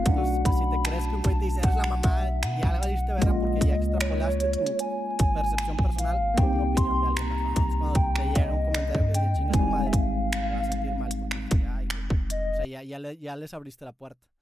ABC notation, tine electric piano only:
X:1
M:4/4
L:1/8
Q:1/4=76
K:Cphr
V:1 name="Tine electric piano"
[=A,D=D=E^F]8 | [A,B,DF]8 | [B,CEG]8 | [G,A,CE]8 |]